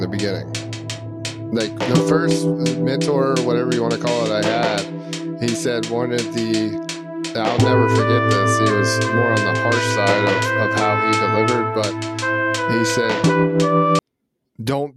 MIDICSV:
0, 0, Header, 1, 6, 480
1, 0, Start_track
1, 0, Key_signature, 0, "minor"
1, 0, Tempo, 705882
1, 1333, Time_signature, 4, 2, 24, 8
1, 9513, End_track
2, 0, Start_track
2, 0, Title_t, "Muted trumpet"
2, 0, Program_c, 0, 59
2, 5187, Note_on_c, 0, 71, 92
2, 5432, Note_on_c, 0, 74, 99
2, 5443, Note_off_c, 0, 71, 0
2, 5912, Note_on_c, 0, 72, 91
2, 5922, Note_off_c, 0, 74, 0
2, 6142, Note_off_c, 0, 72, 0
2, 6154, Note_on_c, 0, 72, 89
2, 6633, Note_on_c, 0, 71, 93
2, 6644, Note_off_c, 0, 72, 0
2, 7110, Note_on_c, 0, 72, 93
2, 7120, Note_off_c, 0, 71, 0
2, 7341, Note_off_c, 0, 72, 0
2, 7351, Note_on_c, 0, 69, 93
2, 8093, Note_off_c, 0, 69, 0
2, 8312, Note_on_c, 0, 72, 81
2, 8526, Note_off_c, 0, 72, 0
2, 8549, Note_on_c, 0, 71, 91
2, 8994, Note_off_c, 0, 71, 0
2, 9031, Note_on_c, 0, 71, 85
2, 9135, Note_off_c, 0, 71, 0
2, 9273, Note_on_c, 0, 74, 99
2, 9513, Note_off_c, 0, 74, 0
2, 9513, End_track
3, 0, Start_track
3, 0, Title_t, "Tine electric piano"
3, 0, Program_c, 1, 4
3, 0, Control_c, 1, 64, 127
3, 0, Note_on_c, 1, 45, 66
3, 0, Note_on_c, 1, 60, 62
3, 0, Note_on_c, 1, 67, 61
3, 0, Note_on_c, 1, 71, 74
3, 1301, Note_off_c, 1, 45, 0
3, 1308, Note_off_c, 1, 60, 0
3, 1314, Note_off_c, 1, 67, 0
3, 1321, Note_off_c, 1, 71, 0
3, 1321, Note_on_c, 1, 52, 69
3, 1333, Note_on_c, 1, 62, 66
3, 1342, Control_c, 1, 64, 0
3, 1345, Note_on_c, 1, 67, 63
3, 1358, Note_on_c, 1, 71, 74
3, 1480, Control_c, 1, 64, 127
3, 5139, Note_off_c, 1, 52, 0
3, 5145, Note_off_c, 1, 62, 0
3, 5151, Note_off_c, 1, 67, 0
3, 5158, Note_off_c, 1, 71, 0
3, 5158, Note_on_c, 1, 45, 67
3, 5169, Note_on_c, 1, 60, 64
3, 5181, Control_c, 1, 64, 0
3, 5181, Note_on_c, 1, 67, 67
3, 5193, Note_on_c, 1, 69, 73
3, 5301, Control_c, 1, 64, 127
3, 8978, Note_off_c, 1, 45, 0
3, 8983, Note_off_c, 1, 60, 0
3, 8989, Note_off_c, 1, 67, 0
3, 8995, Note_off_c, 1, 69, 0
3, 9002, Note_on_c, 1, 52, 73
3, 9014, Note_on_c, 1, 62, 65
3, 9023, Control_c, 1, 64, 0
3, 9025, Note_on_c, 1, 67, 65
3, 9038, Note_on_c, 1, 71, 78
3, 9160, Control_c, 1, 64, 127
3, 9513, Note_off_c, 1, 52, 0
3, 9513, Note_off_c, 1, 62, 0
3, 9513, Note_off_c, 1, 67, 0
3, 9513, Note_off_c, 1, 71, 0
3, 9513, End_track
4, 0, Start_track
4, 0, Title_t, "Synth drone"
4, 0, Program_c, 2, 95
4, 0, Note_on_c, 2, 64, 77
4, 9513, Note_off_c, 2, 64, 0
4, 9513, End_track
5, 0, Start_track
5, 0, Title_t, "Downlifter"
5, 0, Program_c, 3, 103
5, 0, Note_on_c, 3, 60, 61
5, 1332, Note_off_c, 3, 60, 0
5, 9513, End_track
6, 0, Start_track
6, 0, Title_t, "Drums"
6, 130, Note_on_c, 9, 42, 52
6, 198, Note_off_c, 9, 42, 0
6, 371, Note_on_c, 9, 42, 70
6, 439, Note_off_c, 9, 42, 0
6, 495, Note_on_c, 9, 42, 39
6, 563, Note_off_c, 9, 42, 0
6, 610, Note_on_c, 9, 42, 62
6, 678, Note_off_c, 9, 42, 0
6, 849, Note_on_c, 9, 42, 73
6, 917, Note_off_c, 9, 42, 0
6, 1091, Note_on_c, 9, 42, 52
6, 1159, Note_off_c, 9, 42, 0
6, 1227, Note_on_c, 9, 38, 30
6, 1295, Note_off_c, 9, 38, 0
6, 1328, Note_on_c, 9, 42, 78
6, 1396, Note_off_c, 9, 42, 0
6, 1570, Note_on_c, 9, 42, 61
6, 1638, Note_off_c, 9, 42, 0
6, 1809, Note_on_c, 9, 42, 78
6, 1877, Note_off_c, 9, 42, 0
6, 2049, Note_on_c, 9, 42, 57
6, 2117, Note_off_c, 9, 42, 0
6, 2288, Note_on_c, 9, 42, 78
6, 2356, Note_off_c, 9, 42, 0
6, 2528, Note_on_c, 9, 42, 58
6, 2596, Note_off_c, 9, 42, 0
6, 2657, Note_on_c, 9, 42, 33
6, 2725, Note_off_c, 9, 42, 0
6, 2767, Note_on_c, 9, 46, 65
6, 2835, Note_off_c, 9, 46, 0
6, 2896, Note_on_c, 9, 42, 39
6, 2964, Note_off_c, 9, 42, 0
6, 3009, Note_on_c, 9, 42, 53
6, 3021, Note_on_c, 9, 38, 35
6, 3077, Note_off_c, 9, 42, 0
6, 3089, Note_off_c, 9, 38, 0
6, 3148, Note_on_c, 9, 38, 42
6, 3216, Note_off_c, 9, 38, 0
6, 3249, Note_on_c, 9, 42, 78
6, 3317, Note_off_c, 9, 42, 0
6, 3488, Note_on_c, 9, 42, 58
6, 3556, Note_off_c, 9, 42, 0
6, 3726, Note_on_c, 9, 42, 72
6, 3794, Note_off_c, 9, 42, 0
6, 3966, Note_on_c, 9, 42, 54
6, 4034, Note_off_c, 9, 42, 0
6, 4205, Note_on_c, 9, 42, 76
6, 4273, Note_off_c, 9, 42, 0
6, 4335, Note_on_c, 9, 42, 41
6, 4403, Note_off_c, 9, 42, 0
6, 4447, Note_on_c, 9, 42, 59
6, 4515, Note_off_c, 9, 42, 0
6, 4685, Note_on_c, 9, 42, 71
6, 4753, Note_off_c, 9, 42, 0
6, 4926, Note_on_c, 9, 42, 53
6, 4994, Note_off_c, 9, 42, 0
6, 5066, Note_on_c, 9, 38, 31
6, 5134, Note_off_c, 9, 38, 0
6, 5166, Note_on_c, 9, 42, 77
6, 5234, Note_off_c, 9, 42, 0
6, 5408, Note_on_c, 9, 42, 60
6, 5476, Note_off_c, 9, 42, 0
6, 5651, Note_on_c, 9, 42, 72
6, 5719, Note_off_c, 9, 42, 0
6, 5891, Note_on_c, 9, 42, 57
6, 5959, Note_off_c, 9, 42, 0
6, 6129, Note_on_c, 9, 42, 71
6, 6197, Note_off_c, 9, 42, 0
6, 6370, Note_on_c, 9, 42, 64
6, 6438, Note_off_c, 9, 42, 0
6, 6496, Note_on_c, 9, 42, 34
6, 6564, Note_off_c, 9, 42, 0
6, 6609, Note_on_c, 9, 46, 71
6, 6677, Note_off_c, 9, 46, 0
6, 6735, Note_on_c, 9, 42, 38
6, 6803, Note_off_c, 9, 42, 0
6, 6847, Note_on_c, 9, 42, 58
6, 6859, Note_on_c, 9, 38, 37
6, 6915, Note_off_c, 9, 42, 0
6, 6927, Note_off_c, 9, 38, 0
6, 6984, Note_on_c, 9, 38, 41
6, 7052, Note_off_c, 9, 38, 0
6, 7086, Note_on_c, 9, 42, 76
6, 7154, Note_off_c, 9, 42, 0
6, 7326, Note_on_c, 9, 42, 64
6, 7394, Note_off_c, 9, 42, 0
6, 7568, Note_on_c, 9, 42, 81
6, 7636, Note_off_c, 9, 42, 0
6, 7808, Note_on_c, 9, 42, 58
6, 7876, Note_off_c, 9, 42, 0
6, 8048, Note_on_c, 9, 42, 75
6, 8116, Note_off_c, 9, 42, 0
6, 8174, Note_on_c, 9, 42, 41
6, 8242, Note_off_c, 9, 42, 0
6, 8286, Note_on_c, 9, 42, 62
6, 8354, Note_off_c, 9, 42, 0
6, 8530, Note_on_c, 9, 42, 79
6, 8598, Note_off_c, 9, 42, 0
6, 8769, Note_on_c, 9, 42, 53
6, 8837, Note_off_c, 9, 42, 0
6, 8905, Note_on_c, 9, 38, 31
6, 8973, Note_off_c, 9, 38, 0
6, 9005, Note_on_c, 9, 42, 77
6, 9073, Note_off_c, 9, 42, 0
6, 9247, Note_on_c, 9, 42, 63
6, 9315, Note_off_c, 9, 42, 0
6, 9487, Note_on_c, 9, 42, 81
6, 9513, Note_off_c, 9, 42, 0
6, 9513, End_track
0, 0, End_of_file